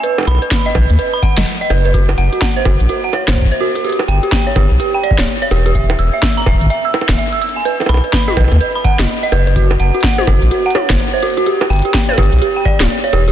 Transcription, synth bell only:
X:1
M:4/4
L:1/16
Q:"Swing 16ths" 1/4=126
K:B
V:1 name="Synth bell"
B z b B b d B z B b f d z d B B | F z f F f =c F z F f ^c =c z c F F | =G z =g G g c G z G g =d c z c G G | e z e' e e' a e z e e' e' e e e' e' g |
B z b B b d B z B b f d z d B B | F z f F f =c F z F f ^c =c z c F F | =G z =g G g c G z G g =d z2 c G G |]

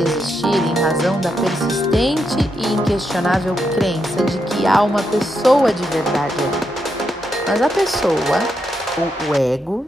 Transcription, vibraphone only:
X:1
M:4/4
L:1/16
Q:"Swing 16ths" 1/4=128
K:Fdor
V:1 name="Vibraphone"
z6 B z6 z G2 | z12 z2 B B | z3 c c z8 z3 | z12 z2 B B |
z6 B z8 z |]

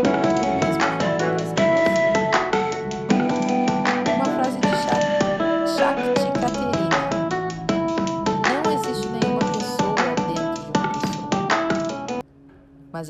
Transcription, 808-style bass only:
X:1
M:4/4
L:1/16
Q:1/4=157
K:F#phr
V:1 name="808-style bass" clef=bass
F,,,2 C,,3 F,, A,,,4 A,,,6 | F,,,3 F,,,2 C,, F,,,4 F,,,3 C,,3/2 F,,,3/2 | E,,,2 E,,,4 E,,,2 D,,,2 E,,,6 | E,,,3 E,,,3 E,,,2 z8 |
F,,,2 C,,3 F,, A,,,4 A,,,6 | F,,,3 F,,,2 C,, F,,,4 F,,,3 C,,3/2 F,,,3/2 | E,,,2 E,,,4 E,,,2 D,,,2 E,,,6 | E,,,3 E,,,3 E,,,4 E,,,6 |]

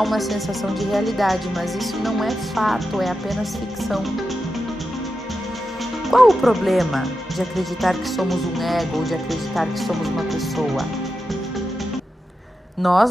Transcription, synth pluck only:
X:1
M:4/4
L:1/16
Q:"Swing 16ths" 1/4=120
K:Ablyd
V:1 name="Synth pluck"
C G G, z B, E z C z6 B, E | C G G, z B, E z C z6 B, E | C G C z B, E z C z6 B, E | C G C z B, E z C z6 B, E |
C G C z B, E z C z6 B, E | C G C z B, E z C z2 G z G z G, C |]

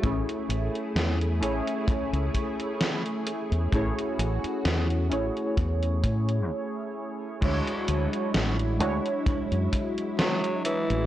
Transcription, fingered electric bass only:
X:1
M:4/4
L:1/16
Q:"Swing 16ths" 1/4=65
K:A
V:1 name="Fingered electric bass" clef=bass
A,,, z A,,, z E,,2 A,,, z2 C,, z4 z E,, | A,,, z A,,, z E,,2 A,,, z E,,2 A,,2 z4 | D,, z D,, z A,,,2 D,, z2 F,, z4 z A,,, |]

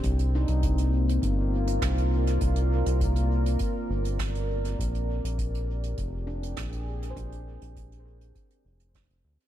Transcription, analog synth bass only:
X:1
M:4/4
L:1/16
Q:1/4=101
K:Cm
V:1 name="Analog synth bass" clef=bass
C,,3 C,,4- C,, G,,,4 C,,4 | C,,3 C,,4- C,, z2 G,,,6 | B,,,3 B,,,4- B,,, F,,,4 B,,,4 | B,,,3 B,,,4- B,,, z2 F,,,3 F,,, D,, z |]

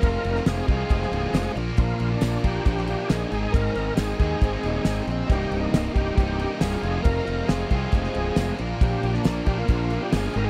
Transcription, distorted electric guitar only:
X:1
M:4/4
L:1/8
Q:1/4=137
K:Bbmix
V:1 name="Distorted electric guitar" clef=bass
[F,,C,F,A,CF]3 [F,,C,F,A,CF]4 [B,,F,B,DFB]- | [B,,F,B,DFB]3 [B,,F,B,DFB]4 [A,,E,A,CEA]- | [A,,E,A,CEA]3 [A,,E,A,CEA]4 z | [C,,G,,C,G,B,E]4 [C,,G,,C,G,B,E]3 [F,,C,F,A,CF]- |
[F,,C,F,A,CF]3 [F,,C,F,A,CF]4 [B,,F,B,DFB]- | [B,,F,B,DFB]3 [B,,F,B,DFB]4 [A,,E,A,CEA] |]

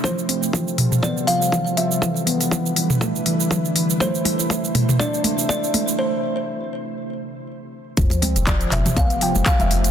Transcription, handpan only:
X:1
M:4/4
L:1/16
Q:"Swing 16ths" 1/4=121
K:Flyd
V:1 name="Handpan" clef=bass
F,2 C2 F,2 F, z B,2 F,2 F,2 F, z | E,2 B,2 E,2 E, z A,2 E,2 E,2 E, z | A,2 E2 A,2 A, z D2 A,2 z2 A, z | z16 |
F,2 C2 F,2 F, z B,2 F,2 F,2 F, z |]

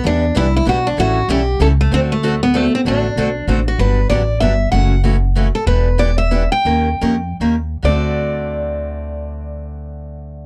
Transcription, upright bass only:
X:1
M:3/4
L:1/8
Q:"Swing" 1/4=192
K:Dmix
V:1 name="Upright bass" clef=bass
E,,2 C,,2 B,,,2 | A,,,2 B,,,2 ^C,,2 | D,,6 | A,,,2 B,,,2 A,,,2 |
G,,,2 A,,,2 G,,,2 | F,,,6 | E,,,6 | _E,,2 =F,,2 E,,2 |
D,,6- | D,,6 |]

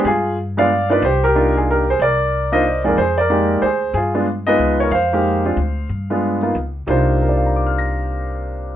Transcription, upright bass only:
X:1
M:3/4
L:1/8
Q:"Swing" 1/4=185
K:Cm
V:1 name="Upright bass" clef=bass
G,,6 | C,,6 | C,,6 | F,,4 D,,2 |
G,,4 _D,,2 | F,,4 D,,2 | G,,4 _D,,2 | C,,6- |
C,,6 |]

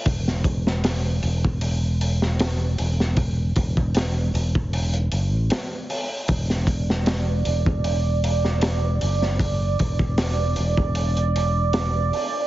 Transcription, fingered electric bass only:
X:1
M:4/4
L:1/16
Q:"Swing 16ths" 1/4=77
K:Clyd
V:1 name="Fingered electric bass" clef=bass
E,,,6 E,,,8 E,,,2- | E,,,2 E,,,4 E,,,4 F,,, A,,, z4 | E,,,6 E,,,8 F,,,2- | F,,,2 E,,,4 E,,,8 z2 |]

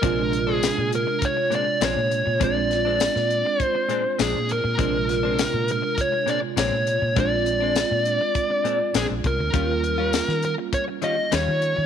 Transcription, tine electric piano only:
X:1
M:4/4
L:1/8
Q:1/4=101
K:Bbmix
V:1 name="Tine electric piano"
[C,A,DF]8 | [A,CDF]8 | [C,A,DF]8 | [A,CDF]8 |
[G,B,_DF]8 |]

